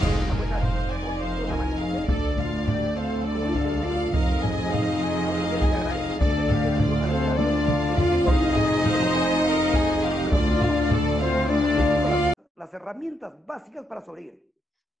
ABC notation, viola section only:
X:1
M:7/8
L:1/8
Q:1/4=102
K:Fdor
V:1 name="Viola section"
A B c d c B A | =A F G A4 | B A6 | =A G F A F3 |
A2 c2 B A G | F2 =A F4 |]